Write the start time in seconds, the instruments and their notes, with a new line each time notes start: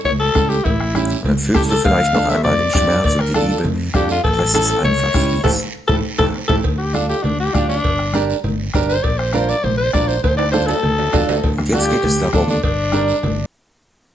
0.04 fingered electric bass C#2, alto saxophone C#5, cowbell, high conga, low conga, long guiro
0.20 alto saxophone A4
0.34 fingered electric bass C#2, nylon-string guitar C#4 E4 A4, bombo low, bombo rim, high conga, short guiro
0.49 alto saxophone G4, short guiro
0.64 fingered electric bass A1, alto saxophone E4, bombo low, cowbell, high conga, low conga, long guiro
0.80 bombo rim
0.95 nylon-string guitar C#4 E4 G4, bombo rim, high conga, short guiro
1.10 short guiro
1.24 fingered electric bass C#2, cowbell, high conga, low conga, long guiro
1.54 fingered electric bass C#2, nylon-string guitar C#4 E4 A4, alto saxophone G4, bombo low, bombo rim, high conga, short guiro
1.70 alto saxophone A4, short guiro
1.84 fingered electric bass D2, alto saxophone F5, bombo low, cowbell, high conga, long guiro
2.14 nylon-string guitar D4 F4 A4, bombo rim, high conga, short guiro
2.29 alto saxophone E5, short guiro
2.44 fingered electric bass F2, alto saxophone D5, cowbell, high conga, low conga, long guiro
2.73 fingered electric bass F2, nylon-string guitar D4 F4 G4, alto saxophone D5, bombo low, bombo rim, high conga, short guiro
2.90 short guiro
3.04 fingered electric bass D2, alto saxophone D5, bombo low, cowbell, high conga, long guiro
3.19 alto saxophone A#4, bombo rim
3.34 nylon-string guitar D4 F4 A4, alto saxophone A4, bombo rim, high conga, short guiro
3.50 short guiro
3.64 fingered electric bass F2, cowbell, high conga, low conga, long guiro
3.94 fingered electric bass F2, nylon-string guitar D4 F4 A4, alto saxophone G4, bombo low, bombo rim, high conga, low timbale, short guiro
4.09 alto saxophone F4, short guiro
4.24 fingered electric bass A1, alto saxophone A4, bombo low, cowbell, high conga, long guiro
4.39 bombo rim
4.54 nylon-string guitar C#4 E4 A4, alto saxophone A4, bombo rim, high conga, short guiro
4.69 short guiro
4.83 fingered electric bass C#2, alto saxophone C#5, cowbell, high conga, low conga, long guiro
5.14 fingered electric bass C#2, nylon-string guitar C#4 E4 G4, bombo low, bombo rim, high conga, short guiro
5.29 short guiro
5.44 fingered electric bass A1, nylon-string guitar E4 G4 A4, alto saxophone A4, bombo low, low conga, high timbale, long guiro
5.88 fingered electric bass A1, nylon-string guitar E4 G4 A4, alto saxophone A4, bombo low, low conga, high timbale, long guiro
6.18 fingered electric bass A1, nylon-string guitar E4 G4 A4, alto saxophone A4, bombo low, low conga, high timbale, long guiro
6.48 fingered electric bass A1, nylon-string guitar E4 G4 A4, alto saxophone A4, bombo low, low conga, high timbale
6.64 fingered electric bass D2, bombo low, cowbell, high conga, long guiro
6.78 alto saxophone G4
6.93 nylon-string guitar D4 F4 A4, alto saxophone D4, bombo rim, high conga, short guiro
7.09 alto saxophone G4, short guiro
7.23 fingered electric bass D2, alto saxophone D4, cowbell, high conga, low conga, long guiro
7.40 alto saxophone G4
7.54 fingered electric bass D2, alto saxophone D4, nylon-string guitar D4 F4 G4, bombo low, bombo rim, high conga, short guiro
7.69 alto saxophone D4, short guiro
7.84 fingered electric bass G1, bombo low, cowbell, high conga, long guiro
7.99 bombo rim
8.13 nylon-string guitar D4 G4 A#4, bombo rim, high conga, short guiro
8.30 short guiro
8.43 fingered electric bass G1, cowbell, high conga, low conga, long guiro
8.74 fingered electric bass G1, nylon-string guitar D4 G4 A#4, bombo low, bombo rim, high conga, low timbale, short guiro
8.89 alto saxophone C5, short guiro
9.03 fingered electric bass A#1, alto saxophone D5, bombo low, cowbell, high conga, long guiro
9.18 alto saxophone C5, bombo rim
9.33 nylon-string guitar D4 F4 A#4, alto saxophone C5, bombo rim, high conga, short guiro
9.49 alto saxophone D5, short guiro
9.63 fingered electric bass A#1, alto saxophone C5, cowbell, high conga, low conga, long guiro
9.77 alto saxophone C5
9.93 fingered electric bass A#1, nylon-string guitar D4 F4 A#4, alto saxophone D5, bombo low, bombo rim, high conga, low timbale, short guiro
10.08 alto saxophone C5, short guiro
10.23 fingered electric bass D2, alto saxophone C5, bombo low, cowbell, high conga, high timbale, long guiro
10.37 alto saxophone D5, high timbale
10.51 nylon-string guitar D4 F4 A4, alto saxophone C5, bombo rim, high conga, short guiro
10.66 alto saxophone A4, low timbale, short guiro
10.83 fingered electric bass D2, cowbell, high conga, low conga, long guiro
10.99 low timbale
11.13 fingered electric bass E2, nylon-string guitar D4 F4 A4, bombo low, bombo rim, high conga, low conga, low timbale, short guiro
11.28 fingered electric bass D2, low timbale, short guiro
11.43 fingered electric bass D2, bombo low, cowbell, high conga, long guiro
11.58 bombo rim
11.73 nylon-string guitar D4 F4 A4, alto saxophone G4, bombo rim, high conga, short guiro
11.89 short guiro
12.03 fingered electric bass D2, cowbell, high conga, low conga, long guiro
12.33 fingered electric bass D2, alto saxophone D4, nylon-string guitar D4 F4 A4, bombo low, bombo rim, high conga, short guiro
12.49 alto saxophone D4, short guiro
12.63 fingered electric bass G1, alto saxophone D4, bombo low, cowbell, high conga, long guiro
12.92 nylon-string guitar D4 G4 A#4, bombo rim, high conga, short guiro
13.08 short guiro
13.23 fingered electric bass G1, cowbell, high conga, low conga, long guiro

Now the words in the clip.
Und dann fühlst du vielleicht noch einmal den Schmerz und die Liebe und lässt es einfach fließen. Ja? Und jetzt geht es darum,